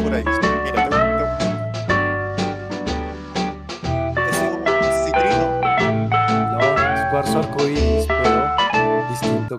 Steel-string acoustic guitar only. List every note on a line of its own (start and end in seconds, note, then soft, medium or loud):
0.00 0.16 D3 soft
0.00 0.16 F#3 medium
0.00 0.16 A3 medium
0.00 0.17 C#4 medium
0.00 0.17 F#4 medium
0.41 0.54 D3 medium
0.41 0.54 F#3 medium
0.41 0.54 A3 medium
0.41 0.54 C#4 medium
0.41 0.54 F#4 medium
0.91 1.14 D3 medium
0.91 1.15 F#3 medium
0.91 1.15 A3 medium
0.91 1.15 C#4 medium
0.91 1.15 F#4 medium
1.40 1.52 D3 medium
1.40 1.52 F#3 medium
1.40 1.52 A3 medium
1.40 1.52 C#4 medium
1.40 1.53 F#4 medium
1.88 2.11 D3 soft
1.88 2.12 F#3 medium
1.88 2.12 B3 medium
1.88 2.12 D4 medium
1.88 2.13 G4 medium
2.37 2.49 D3 medium
2.37 2.50 F#3 medium
2.37 2.50 B3 medium
2.37 2.50 D4 medium
2.37 2.50 G4 medium
2.85 3.09 D3 soft
2.85 3.09 F#3 medium
2.85 3.10 B3 medium
2.85 3.10 D4 medium
2.85 3.10 G4 medium
3.34 3.47 D3 medium
3.34 3.47 F#3 medium
3.34 3.47 B3 medium
3.34 3.47 D4 medium
3.34 3.48 G4 medium
3.83 4.07 E3 medium
3.83 4.07 B3 medium
3.83 4.07 E4 medium
3.83 4.08 G4 medium
4.31 4.44 E3 medium
4.31 4.44 B3 medium
4.31 4.45 E4 medium
4.31 4.45 G4 medium
4.80 5.04 E3 medium
4.80 5.04 B3 medium
4.80 5.05 E4 medium
4.80 5.04 G4 medium
5.28 5.42 E3 medium
5.28 5.42 B3 medium
5.28 5.42 E4 medium
5.28 5.43 G4 medium
5.78 6.02 C#3 soft
5.78 6.02 E3 medium
5.78 6.02 A3 medium
5.78 6.03 C#4 medium
5.78 6.03 G4 medium
6.27 6.40 C#3 medium
6.27 6.40 E3 medium
6.27 6.40 A3 medium
6.27 6.40 C#4 medium
6.27 6.41 G4 medium
6.76 7.00 C#3 medium
6.76 7.00 E3 medium
6.76 7.00 A3 medium
6.76 7.00 C#4 medium
6.76 7.01 G4 medium
7.25 7.38 C#3 medium
7.25 7.38 E3 medium
7.25 7.38 A3 medium
7.25 7.39 C#4 medium
7.25 7.39 G4 medium
7.74 7.98 D3 soft
7.74 7.98 A3 medium
7.74 7.99 D4 medium
7.74 7.99 E4 medium
7.74 7.99 A4 medium
8.23 8.36 D3 medium
8.23 8.36 A3 medium
8.23 8.37 D4 medium
8.23 8.37 E4 medium
8.23 8.37 A4 medium
8.72 8.96 D3 medium
8.72 8.96 A3 medium
8.72 8.97 D4 medium
8.72 8.97 E4 medium
8.72 8.97 A4 medium
9.21 9.34 D3 medium
9.21 9.34 A3 medium
9.21 9.35 D4 medium
9.21 9.34 E4 medium
9.21 9.35 A4 medium